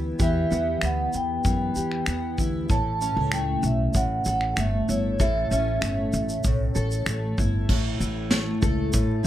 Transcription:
0.00 0.15 D2 medium
0.00 0.18 E3 medium
0.00 0.49 B3 medium
0.00 2.39 E4 medium
0.00 0.18 G4 medium
0.19 0.45 E2 medium
0.19 1.44 E3 medium
0.19 1.74 G4 medium
0.19 0.53 E5 medium
0.19 kick loud
0.19 shaker medium
0.50 0.77 E2 medium
0.50 0.80 B3 medium
0.50 0.82 E5 medium
0.50 shaker soft
0.81 1.08 D2 medium
0.81 2.07 B3 medium
0.81 1.13 F#5 medium
0.81 finger snap medium
0.81 shaker medium
1.13 1.40 E2 medium
1.13 2.36 G5 medium
1.13 shaker soft
1.45 1.71 F#2 medium
1.45 3.32 E3 medium
1.45 kick medium
1.45 shaker medium
1.76 2.02 E2 medium
1.76 2.70 G4 medium
1.76 shaker soft
1.92 finger snap soft
2.06 2.38 E2 medium
2.06 2.76 B3 medium
2.06 finger snap loud
2.06 shaker medium
2.38 2.64 D2 medium
2.38 4.89 E4 medium
2.38 kick medium
2.38 shaker medium
2.69 3.08 A1 medium
2.69 3.93 A2 medium
2.69 4.26 A4 medium
2.69 3.01 A5 loud
2.69 kick loud
2.69 shaker medium
3.01 5.51 C#4 medium
3.01 3.34 A5 medium
3.01 shaker medium
3.17 3.55 C#2 medium
3.32 4.55 A3 medium
3.32 3.62 G5 medium
3.32 finger snap loud
3.32 shaker medium
3.63 3.89 B1 loud
3.63 3.97 E5 medium
3.63 shaker medium
3.94 4.21 A1 medium
3.94 5.18 A2 medium
3.94 4.26 F#5 medium
3.94 kick medium
3.94 shaker medium
4.25 4.52 A1 medium
4.25 5.20 A4 medium
4.25 4.56 F#5 medium
4.25 shaker soft
4.41 finger snap soft
4.56 4.83 G1 medium
4.56 5.81 A3 medium
4.56 4.90 E5 medium
4.56 finger snap loud
4.56 shaker medium
4.89 5.14 G1 medium
4.89 7.37 E4 medium
4.89 5.21 C#5 medium
4.89 shaker soft
5.20 5.46 A1 loud
5.20 6.43 A2 medium
5.20 6.74 A4 medium
5.20 5.49 E5 medium
5.20 kick loud
5.20 shaker medium
5.51 5.77 A1 medium
5.51 9.01 C#4 medium
5.51 6.41 E5 loud
5.51 shaker medium
5.81 6.08 G1 medium
5.81 7.06 A3 medium
5.81 finger snap medium
5.81 shaker medium
6.13 6.39 A1 loud
6.13 shaker medium
6.29 shaker soft
6.44 6.70 B1 medium
6.44 7.68 A2 medium
6.44 7.35 C#5 medium
6.44 kick medium
6.44 shaker medium
6.75 7.01 A1 medium
6.75 8.61 A4 medium
6.75 shaker soft
6.91 shaker soft
7.06 7.32 A1 medium
7.06 8.30 A3 medium
7.06 finger snap loud
7.06 shaker medium
7.38 7.64 G1 loud
7.38 7.99 E4 medium
7.38 kick medium
7.38 shaker soft
7.69 7.95 A1 medium
7.69 8.91 A2 medium
7.69 kick loud
7.69 crash loud
8.00 8.52 A1 medium
8.00 9.23 E4 medium
8.00 shaker medium
8.31 9.27 A3 medium
8.31 snare loud
8.31 shaker medium
8.62 8.88 C#2 medium
8.62 9.27 A4 medium
8.62 kick medium
8.62 shaker medium
8.93 9.27 A2 medium
8.93 9.19 A2 loud
8.93 kick loud
8.93 shaker medium
9.23 9.27 E4 medium

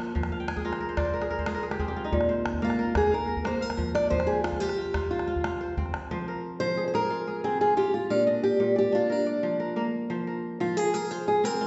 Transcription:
0.00 0.20 A#2 medium
0.00 0.14 F3 medium
0.00 1.42 A#3 medium
0.00 0.60 A#4 medium
0.00 0.32 F5 medium
0.15 2.18 F3 medium
0.15 calabash thump medium
0.23 calabash click medium
0.32 1.32 F5 medium
0.40 0.62 G5 medium
0.48 1.38 G#5 medium
0.48 calabash click medium
0.56 1.21 G#4 medium
0.56 calabash thump soft
0.65 0.97 F4 medium
0.65 0.80 A#4 medium
0.72 0.88 C5 medium
0.72 calabash click soft
0.80 1.13 A#4 medium
0.89 1.05 C5 medium
0.97 1.46 F4 medium
0.97 2.10 D5 medium
0.97 calabash thump medium
0.97 calabash click medium
1.05 1.38 C5 medium
1.05 calabash click soft
1.14 1.30 A#4 medium
1.22 1.47 G#4 medium
1.22 calabash click medium
1.30 1.54 A#4 medium
1.39 2.28 C5 medium
1.39 calabash thump medium
1.46 1.96 F4 medium
1.46 1.63 G#4 medium
1.46 calabash click medium
1.55 2.78 A#4 medium
1.63 1.79 G#4 medium
1.71 1.88 G4 medium
1.71 calabash click medium
1.79 3.59 C4 medium
1.79 3.16 G#4 medium
1.79 calabash thump medium
1.79 calabash click soft
1.88 3.29 G4 medium
1.97 3.48 F4 medium
2.04 3.67 D#4 medium
2.12 4.16 A#2 medium
2.12 calabash thump medium
2.21 calabash click soft
2.29 3.48 C5 medium
2.46 calabash click medium
2.54 calabash thump soft
2.62 2.95 A#3 medium
2.62 2.97 F4 medium
2.62 3.11 F5 medium
2.70 calabash click soft
2.79 3.27 A#4 medium
2.95 3.44 A#3 medium
2.95 3.13 G#4 medium
2.95 calabash thump medium
2.95 calabash click medium
3.04 calabash click soft
3.11 3.46 A#4 medium
3.11 3.60 F5 medium
3.28 4.55 A#4 medium
3.37 calabash thump medium
3.45 5.38 A#3 medium
3.45 3.62 C5 medium
3.45 calabash click medium
3.61 3.94 A#4 medium
3.61 4.61 F5 medium
3.70 calabash click medium
3.77 4.09 F3 medium
3.77 calabash thump medium
3.77 calabash click soft
3.95 4.10 D5 medium
3.95 calabash click medium
4.10 6.10 F3 medium
4.10 4.28 C5 medium
4.10 calabash thump medium
4.20 calabash click medium
4.27 5.70 G4 medium
4.27 4.44 G#4 medium
4.44 4.60 F4 medium
4.44 calabash click medium
4.52 calabash thump soft
4.60 4.78 F4 medium
4.60 5.10 G4 medium
4.60 5.11 C5 medium
4.69 calabash click soft
4.78 4.94 F4 medium
4.86 calabash click soft
4.94 5.27 F4 medium
4.94 calabash thump medium
4.94 calabash click medium
5.11 5.73 F4 medium
5.11 5.60 C5 medium
5.19 calabash click soft
5.28 5.44 F4 medium
5.36 calabash thump medium
5.44 6.96 F4 medium
5.44 calabash click medium
5.61 6.11 C5 medium
5.61 calabash click soft
5.77 7.44 C4 medium
5.77 calabash thump medium
5.86 calabash click soft
5.94 calabash click medium
6.11 6.59 F3 medium
6.11 7.30 C5 medium
6.28 7.55 A#4 medium
6.60 8.15 F3 medium
6.60 6.86 C5 loud
6.77 6.93 G#4 medium
6.88 6.94 C5 medium
6.94 7.27 G#4 medium
6.94 7.44 A#4 loud
7.10 7.60 F4 medium
7.27 8.64 G#4 medium
7.44 9.24 C4 medium
7.44 7.60 G#4 medium
7.61 7.77 F4 medium
7.61 7.77 G#4 medium
7.77 9.29 F4 medium
7.77 7.92 G4 medium
7.94 8.10 F4 medium
8.10 8.59 A#2 medium
8.10 8.26 D4 medium
8.10 9.10 F5 medium
8.27 8.44 D4 medium
8.27 8.82 D#5 medium
8.43 8.77 G4 medium
8.60 10.15 A#2 medium
8.76 8.95 G4 medium
8.76 9.26 D5 medium
8.92 10.60 D4 medium
8.92 9.12 F4 medium
9.10 9.78 D4 medium
9.10 9.59 A#4 medium
9.27 10.37 D5 medium
9.43 10.09 F3 medium
9.60 9.76 A#4 medium
9.76 11.66 A#3 medium
9.76 10.27 A#4 medium
10.10 10.59 F3 medium
10.10 11.29 C5 medium
10.27 11.54 A#4 medium
10.60 11.66 F3 medium
10.60 10.77 F4 medium
10.77 10.94 G#4 medium
10.94 11.27 G#4 medium
10.94 11.11 A#4 loud
11.11 11.60 F4 medium
11.11 11.27 C5 loud
11.28 11.66 G#4 medium
11.28 11.45 G#4 medium
11.44 11.66 C4 medium
11.44 11.66 A#4 loud
11.61 11.66 F4 medium

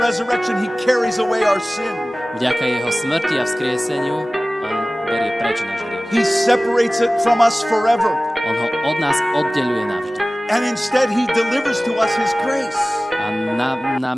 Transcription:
0.00 0.24 A#1 medium
0.00 1.41 G#2 medium
0.00 1.40 D#3 medium
0.00 0.66 B3 medium
0.00 0.29 F#4 medium
0.00 0.33 B4 loud
0.30 0.90 B1 medium
0.30 1.02 F#4 medium
0.30 1.45 F#4 loud
0.67 1.77 B3 medium
1.04 1.33 B1 medium
1.04 1.48 F#4 medium
1.40 1.85 E1 loud
1.40 4.33 E3 medium
1.40 2.10 G#4 medium
1.77 2.49 B3 medium
1.96 2.83 F#1 medium
2.14 3.23 D#4 medium
2.50 3.59 B3 medium
2.50 2.86 A#4 loud
2.86 3.16 G#1 medium
2.86 4.73 G#3 medium
2.86 3.25 A#4 loud
3.24 3.53 G#1 loud
3.24 3.96 D#4 medium
3.24 4.34 F#4 loud
3.60 3.89 B1 medium
3.60 4.41 B3 medium
3.97 4.26 B1 medium
3.97 4.41 D#4 medium
4.33 4.77 D2 loud
4.33 7.25 D3 medium
4.33 4.64 G4 loud
4.64 4.70 A#4 medium
4.70 5.42 A#3 medium
4.70 5.08 G#4 medium
4.88 5.76 D#2 medium
5.06 6.15 F4 medium
5.06 5.43 A#4 medium
5.43 6.52 A#3 medium
5.43 6.13 A#4 loud
5.80 6.09 F2 loud
5.80 7.33 G#3 medium
6.16 6.45 F2 medium
6.16 6.88 F4 medium
6.16 7.27 G4 medium
6.53 6.82 G#2 loud
6.53 9.85 A#3 medium
6.89 7.19 D2 loud
6.89 7.33 F4 medium
7.25 7.70 D#2 loud
7.25 10.75 D#3 medium
7.25 7.96 G#4 medium
7.62 8.35 D#4 medium
7.81 8.68 C#2 medium
7.98 9.07 A#4 medium
8.35 9.45 D#4 medium
8.35 8.72 A#4 loud
8.72 9.02 D#2 medium
8.72 10.21 F#3 medium
8.72 9.11 A#4 loud
9.08 9.38 D#2 medium
9.08 10.23 F#4 medium
9.08 9.89 A#4 medium
9.45 9.75 F#2 loud
9.45 10.54 D#4 medium
9.82 10.55 G#1 loud
9.82 10.17 G#2 medium
10.18 13.11 G#2 medium
10.18 10.88 G#4 medium
10.55 11.28 D#4 medium
10.74 11.61 G#1 medium
10.91 12.02 G#4 medium
11.29 12.38 D#4 medium
11.29 11.65 A#4 loud
11.65 11.94 A#1 loud
11.65 13.19 F#3 medium
11.65 12.02 B4 loud
12.02 12.31 B1 medium
12.02 12.74 G#4 medium
12.02 13.12 A#4 loud
12.38 12.67 B1 medium
12.38 13.47 D#4 medium
12.74 13.04 F#1 medium
12.74 13.83 G#4 medium
13.11 13.55 E1 loud
13.11 13.98 E3 medium
13.11 13.81 B4 medium
13.47 13.98 D#4 medium
13.66 13.98 F#1 medium
13.84 13.98 G#4 medium

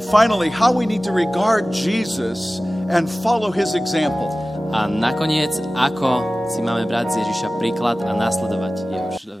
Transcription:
0.07 0.56 B1 soft
0.07 1.03 A#4 soft
0.07 1.03 D#5 soft
0.07 1.03 F#5 soft
0.07 1.07 A#5 medium
0.59 1.54 F#3 soft
0.59 1.54 B3 soft
0.59 1.54 C#4 soft
0.59 1.55 D#4 soft
1.05 3.04 G#4 soft
1.05 3.04 C#5 soft
1.05 3.03 F5 soft
1.05 3.07 G#5 medium
1.57 2.04 F#3 soft
1.57 2.04 B3 soft
1.57 2.04 C#4 soft
1.57 2.04 D#4 soft
2.08 2.57 F#2 soft
2.58 3.52 F#3 soft
2.58 3.53 B3 soft
2.58 3.53 C#4 soft
2.58 3.53 D#4 soft
3.55 4.01 F#3 soft
3.55 4.01 B3 soft
3.55 4.01 C#4 soft
3.55 4.01 D#4 soft
3.55 4.01 F#4 soft
3.55 4.01 B4 soft
3.55 4.01 D#5 soft
3.55 4.04 F#5 medium
4.03 4.52 D#2 soft
4.03 4.98 G#4 soft
4.03 4.98 C#5 medium
4.03 4.99 F5 soft
4.03 5.02 G#5 medium
4.54 5.49 F#3 soft
4.54 5.48 A#3 soft
4.54 5.48 C#4 soft
4.54 5.49 D#4 soft
5.01 5.98 A#4 medium
5.01 5.98 D#5 soft
5.01 5.98 F#5 soft
5.01 6.01 A#5 medium
5.53 5.99 F#3 soft
5.53 5.99 A#3 soft
5.53 5.99 C#4 soft
5.53 5.99 D#4 soft
6.02 6.52 A#2 soft
6.02 7.00 C#5 medium
6.02 6.99 F#5 medium
6.02 7.00 A#5 medium
6.02 7.03 C#6 medium
6.55 7.49 F#3 soft
6.55 7.49 A#3 soft
6.55 7.49 C#4 soft
6.55 7.49 D#4 soft
7.04 7.97 A#4 medium
7.04 7.97 D#5 medium
7.04 7.97 F#5 medium
7.04 8.01 A#5 medium
7.52 7.96 F#3 soft
7.52 7.96 A#3 soft
7.52 7.97 C#4 soft
7.52 7.97 D#4 soft
8.00 8.47 F#2 medium
8.00 8.91 G#4 medium
8.00 8.91 C#5 medium
8.00 8.91 F5 medium
8.00 8.95 G#5 medium
8.47 9.18 G#3 soft
8.47 9.18 A#3 soft
8.47 9.18 C#4 soft
8.47 9.18 D#4 soft
8.93 9.18 F#4 soft
8.93 9.18 C5 soft
8.93 9.18 D#5 soft
8.93 9.18 F#5 medium

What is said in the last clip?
finally, how we need to regard Jesus and follow his example. A nakoniec, ako si máme brať z Ježiša príklad a nasledovať jeho,